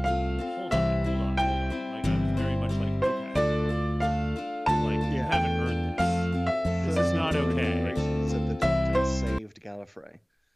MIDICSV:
0, 0, Header, 1, 4, 480
1, 0, Start_track
1, 0, Tempo, 657895
1, 530, Time_signature, 4, 2, 24, 8
1, 6847, End_track
2, 0, Start_track
2, 0, Title_t, "Upright piano"
2, 0, Program_c, 0, 0
2, 29, Note_on_c, 0, 77, 79
2, 519, Note_on_c, 0, 76, 84
2, 534, Note_off_c, 0, 77, 0
2, 1003, Note_on_c, 0, 79, 83
2, 1019, Note_off_c, 0, 76, 0
2, 2203, Note_on_c, 0, 72, 74
2, 2243, Note_off_c, 0, 79, 0
2, 2430, Note_off_c, 0, 72, 0
2, 2448, Note_on_c, 0, 74, 84
2, 2921, Note_on_c, 0, 77, 77
2, 2944, Note_off_c, 0, 74, 0
2, 3377, Note_off_c, 0, 77, 0
2, 3402, Note_on_c, 0, 81, 98
2, 3857, Note_off_c, 0, 81, 0
2, 3882, Note_on_c, 0, 79, 93
2, 4363, Note_on_c, 0, 77, 95
2, 4381, Note_off_c, 0, 79, 0
2, 4702, Note_off_c, 0, 77, 0
2, 4717, Note_on_c, 0, 76, 85
2, 5058, Note_off_c, 0, 76, 0
2, 5081, Note_on_c, 0, 74, 79
2, 6016, Note_off_c, 0, 74, 0
2, 6288, Note_on_c, 0, 76, 96
2, 6528, Note_on_c, 0, 72, 88
2, 6536, Note_off_c, 0, 76, 0
2, 6847, Note_off_c, 0, 72, 0
2, 6847, End_track
3, 0, Start_track
3, 0, Title_t, "Steel-string acoustic guitar"
3, 0, Program_c, 1, 25
3, 42, Note_on_c, 1, 57, 57
3, 51, Note_on_c, 1, 60, 55
3, 56, Note_on_c, 1, 65, 60
3, 64, Note_on_c, 1, 69, 58
3, 273, Note_off_c, 1, 69, 0
3, 282, Note_on_c, 1, 69, 52
3, 284, Note_off_c, 1, 65, 0
3, 286, Note_off_c, 1, 57, 0
3, 290, Note_off_c, 1, 60, 0
3, 293, Note_on_c, 1, 65, 45
3, 299, Note_on_c, 1, 60, 44
3, 518, Note_off_c, 1, 60, 0
3, 524, Note_on_c, 1, 48, 71
3, 524, Note_on_c, 1, 52, 74
3, 525, Note_on_c, 1, 55, 71
3, 526, Note_off_c, 1, 65, 0
3, 526, Note_off_c, 1, 69, 0
3, 527, Note_on_c, 1, 60, 76
3, 529, Note_on_c, 1, 64, 73
3, 533, Note_on_c, 1, 72, 71
3, 753, Note_off_c, 1, 72, 0
3, 761, Note_on_c, 1, 72, 45
3, 763, Note_off_c, 1, 64, 0
3, 766, Note_off_c, 1, 60, 0
3, 767, Note_off_c, 1, 48, 0
3, 767, Note_off_c, 1, 52, 0
3, 768, Note_off_c, 1, 55, 0
3, 772, Note_on_c, 1, 64, 43
3, 775, Note_on_c, 1, 60, 41
3, 781, Note_on_c, 1, 55, 36
3, 999, Note_off_c, 1, 55, 0
3, 1006, Note_off_c, 1, 72, 0
3, 1007, Note_off_c, 1, 60, 0
3, 1008, Note_on_c, 1, 55, 50
3, 1011, Note_off_c, 1, 64, 0
3, 1016, Note_on_c, 1, 60, 57
3, 1019, Note_on_c, 1, 64, 60
3, 1026, Note_on_c, 1, 72, 58
3, 1233, Note_off_c, 1, 72, 0
3, 1240, Note_off_c, 1, 64, 0
3, 1242, Note_on_c, 1, 72, 48
3, 1245, Note_off_c, 1, 60, 0
3, 1249, Note_off_c, 1, 55, 0
3, 1249, Note_on_c, 1, 64, 48
3, 1254, Note_on_c, 1, 60, 43
3, 1262, Note_on_c, 1, 55, 38
3, 1486, Note_off_c, 1, 60, 0
3, 1486, Note_off_c, 1, 72, 0
3, 1486, Note_on_c, 1, 48, 74
3, 1488, Note_off_c, 1, 55, 0
3, 1489, Note_on_c, 1, 52, 75
3, 1490, Note_off_c, 1, 64, 0
3, 1494, Note_on_c, 1, 60, 79
3, 1496, Note_on_c, 1, 55, 75
3, 1498, Note_on_c, 1, 72, 77
3, 1501, Note_on_c, 1, 64, 73
3, 1719, Note_off_c, 1, 72, 0
3, 1726, Note_off_c, 1, 64, 0
3, 1728, Note_off_c, 1, 48, 0
3, 1728, Note_on_c, 1, 72, 58
3, 1730, Note_off_c, 1, 52, 0
3, 1731, Note_off_c, 1, 60, 0
3, 1734, Note_off_c, 1, 55, 0
3, 1734, Note_on_c, 1, 64, 53
3, 1740, Note_on_c, 1, 60, 50
3, 1748, Note_on_c, 1, 55, 45
3, 1955, Note_off_c, 1, 55, 0
3, 1964, Note_on_c, 1, 55, 58
3, 1965, Note_off_c, 1, 60, 0
3, 1969, Note_off_c, 1, 64, 0
3, 1969, Note_off_c, 1, 72, 0
3, 1973, Note_on_c, 1, 60, 59
3, 1977, Note_on_c, 1, 64, 59
3, 1984, Note_on_c, 1, 72, 63
3, 2206, Note_off_c, 1, 72, 0
3, 2207, Note_off_c, 1, 55, 0
3, 2208, Note_off_c, 1, 64, 0
3, 2212, Note_off_c, 1, 60, 0
3, 2215, Note_on_c, 1, 72, 47
3, 2217, Note_on_c, 1, 64, 43
3, 2226, Note_on_c, 1, 60, 42
3, 2231, Note_on_c, 1, 55, 39
3, 2446, Note_on_c, 1, 50, 63
3, 2448, Note_off_c, 1, 55, 0
3, 2451, Note_on_c, 1, 57, 65
3, 2453, Note_off_c, 1, 60, 0
3, 2453, Note_off_c, 1, 72, 0
3, 2454, Note_off_c, 1, 64, 0
3, 2456, Note_on_c, 1, 62, 71
3, 2462, Note_on_c, 1, 65, 74
3, 2463, Note_on_c, 1, 69, 76
3, 2684, Note_off_c, 1, 69, 0
3, 2688, Note_off_c, 1, 50, 0
3, 2691, Note_off_c, 1, 57, 0
3, 2692, Note_off_c, 1, 65, 0
3, 2693, Note_on_c, 1, 69, 48
3, 2694, Note_off_c, 1, 62, 0
3, 2701, Note_on_c, 1, 65, 44
3, 2714, Note_on_c, 1, 62, 37
3, 2929, Note_off_c, 1, 62, 0
3, 2931, Note_on_c, 1, 57, 55
3, 2932, Note_off_c, 1, 69, 0
3, 2933, Note_off_c, 1, 65, 0
3, 2937, Note_on_c, 1, 62, 59
3, 2942, Note_on_c, 1, 65, 53
3, 2950, Note_on_c, 1, 69, 63
3, 3171, Note_off_c, 1, 57, 0
3, 3171, Note_off_c, 1, 69, 0
3, 3174, Note_off_c, 1, 62, 0
3, 3176, Note_off_c, 1, 65, 0
3, 3179, Note_on_c, 1, 69, 46
3, 3186, Note_on_c, 1, 65, 47
3, 3198, Note_on_c, 1, 62, 41
3, 3415, Note_off_c, 1, 62, 0
3, 3415, Note_off_c, 1, 69, 0
3, 3416, Note_off_c, 1, 65, 0
3, 3416, Note_on_c, 1, 50, 67
3, 3421, Note_on_c, 1, 57, 69
3, 3423, Note_on_c, 1, 62, 77
3, 3425, Note_on_c, 1, 65, 76
3, 3428, Note_on_c, 1, 69, 69
3, 3647, Note_off_c, 1, 69, 0
3, 3654, Note_off_c, 1, 50, 0
3, 3655, Note_on_c, 1, 69, 50
3, 3656, Note_off_c, 1, 57, 0
3, 3657, Note_off_c, 1, 62, 0
3, 3658, Note_off_c, 1, 65, 0
3, 3668, Note_on_c, 1, 65, 50
3, 3674, Note_on_c, 1, 62, 40
3, 3886, Note_on_c, 1, 57, 53
3, 3887, Note_off_c, 1, 62, 0
3, 3893, Note_off_c, 1, 65, 0
3, 3893, Note_off_c, 1, 69, 0
3, 3896, Note_on_c, 1, 62, 56
3, 3902, Note_on_c, 1, 65, 50
3, 3907, Note_on_c, 1, 69, 59
3, 4120, Note_off_c, 1, 69, 0
3, 4128, Note_off_c, 1, 57, 0
3, 4129, Note_on_c, 1, 69, 46
3, 4131, Note_off_c, 1, 65, 0
3, 4133, Note_off_c, 1, 62, 0
3, 4140, Note_on_c, 1, 65, 47
3, 4147, Note_on_c, 1, 62, 43
3, 4370, Note_off_c, 1, 69, 0
3, 4370, Note_on_c, 1, 53, 61
3, 4371, Note_off_c, 1, 65, 0
3, 4373, Note_on_c, 1, 57, 72
3, 4375, Note_off_c, 1, 62, 0
3, 4378, Note_on_c, 1, 60, 71
3, 4380, Note_on_c, 1, 65, 74
3, 4381, Note_on_c, 1, 69, 73
3, 4605, Note_off_c, 1, 69, 0
3, 4611, Note_off_c, 1, 53, 0
3, 4612, Note_off_c, 1, 57, 0
3, 4614, Note_off_c, 1, 60, 0
3, 4614, Note_on_c, 1, 69, 46
3, 4615, Note_off_c, 1, 65, 0
3, 4625, Note_on_c, 1, 65, 45
3, 4629, Note_on_c, 1, 60, 39
3, 4846, Note_off_c, 1, 60, 0
3, 4849, Note_on_c, 1, 57, 50
3, 4852, Note_off_c, 1, 65, 0
3, 4852, Note_off_c, 1, 69, 0
3, 4854, Note_on_c, 1, 60, 54
3, 4861, Note_on_c, 1, 65, 53
3, 4865, Note_on_c, 1, 69, 58
3, 5077, Note_off_c, 1, 69, 0
3, 5086, Note_on_c, 1, 69, 49
3, 5089, Note_off_c, 1, 65, 0
3, 5090, Note_off_c, 1, 57, 0
3, 5093, Note_off_c, 1, 60, 0
3, 5098, Note_on_c, 1, 65, 45
3, 5107, Note_on_c, 1, 60, 40
3, 5328, Note_off_c, 1, 69, 0
3, 5330, Note_off_c, 1, 60, 0
3, 5334, Note_off_c, 1, 65, 0
3, 5335, Note_on_c, 1, 57, 65
3, 5339, Note_on_c, 1, 60, 69
3, 5342, Note_on_c, 1, 65, 74
3, 5347, Note_on_c, 1, 69, 77
3, 5561, Note_off_c, 1, 69, 0
3, 5570, Note_off_c, 1, 65, 0
3, 5570, Note_on_c, 1, 69, 47
3, 5573, Note_off_c, 1, 57, 0
3, 5575, Note_off_c, 1, 60, 0
3, 5578, Note_on_c, 1, 65, 46
3, 5588, Note_on_c, 1, 60, 38
3, 5803, Note_on_c, 1, 57, 57
3, 5804, Note_off_c, 1, 60, 0
3, 5810, Note_off_c, 1, 65, 0
3, 5810, Note_off_c, 1, 69, 0
3, 5813, Note_on_c, 1, 60, 64
3, 5819, Note_on_c, 1, 65, 66
3, 5824, Note_on_c, 1, 69, 64
3, 6030, Note_off_c, 1, 69, 0
3, 6038, Note_on_c, 1, 69, 55
3, 6040, Note_off_c, 1, 65, 0
3, 6047, Note_off_c, 1, 57, 0
3, 6049, Note_off_c, 1, 60, 0
3, 6049, Note_on_c, 1, 65, 53
3, 6057, Note_on_c, 1, 60, 44
3, 6283, Note_on_c, 1, 48, 66
3, 6284, Note_off_c, 1, 60, 0
3, 6284, Note_off_c, 1, 69, 0
3, 6285, Note_on_c, 1, 52, 69
3, 6287, Note_on_c, 1, 55, 68
3, 6289, Note_off_c, 1, 65, 0
3, 6293, Note_on_c, 1, 60, 75
3, 6295, Note_on_c, 1, 64, 74
3, 6300, Note_on_c, 1, 72, 71
3, 6508, Note_off_c, 1, 72, 0
3, 6517, Note_on_c, 1, 72, 46
3, 6519, Note_off_c, 1, 64, 0
3, 6522, Note_off_c, 1, 60, 0
3, 6526, Note_off_c, 1, 48, 0
3, 6527, Note_on_c, 1, 64, 43
3, 6528, Note_off_c, 1, 52, 0
3, 6528, Note_off_c, 1, 55, 0
3, 6531, Note_on_c, 1, 60, 43
3, 6536, Note_on_c, 1, 55, 38
3, 6752, Note_off_c, 1, 55, 0
3, 6755, Note_off_c, 1, 60, 0
3, 6760, Note_on_c, 1, 55, 55
3, 6763, Note_off_c, 1, 72, 0
3, 6763, Note_on_c, 1, 60, 53
3, 6764, Note_off_c, 1, 64, 0
3, 6772, Note_on_c, 1, 64, 58
3, 6778, Note_on_c, 1, 72, 62
3, 6847, Note_off_c, 1, 55, 0
3, 6847, Note_off_c, 1, 60, 0
3, 6847, Note_off_c, 1, 64, 0
3, 6847, Note_off_c, 1, 72, 0
3, 6847, End_track
4, 0, Start_track
4, 0, Title_t, "Fingered electric bass"
4, 0, Program_c, 2, 33
4, 0, Note_on_c, 2, 36, 77
4, 277, Note_off_c, 2, 36, 0
4, 530, Note_on_c, 2, 36, 82
4, 1240, Note_off_c, 2, 36, 0
4, 1485, Note_on_c, 2, 31, 73
4, 2197, Note_off_c, 2, 31, 0
4, 2446, Note_on_c, 2, 38, 79
4, 3157, Note_off_c, 2, 38, 0
4, 3409, Note_on_c, 2, 38, 75
4, 3818, Note_off_c, 2, 38, 0
4, 3888, Note_on_c, 2, 40, 73
4, 4297, Note_off_c, 2, 40, 0
4, 4371, Note_on_c, 2, 41, 81
4, 4726, Note_off_c, 2, 41, 0
4, 4850, Note_on_c, 2, 41, 74
4, 5258, Note_off_c, 2, 41, 0
4, 5332, Note_on_c, 2, 40, 77
4, 5739, Note_off_c, 2, 40, 0
4, 5815, Note_on_c, 2, 38, 79
4, 6221, Note_off_c, 2, 38, 0
4, 6294, Note_on_c, 2, 36, 84
4, 6847, Note_off_c, 2, 36, 0
4, 6847, End_track
0, 0, End_of_file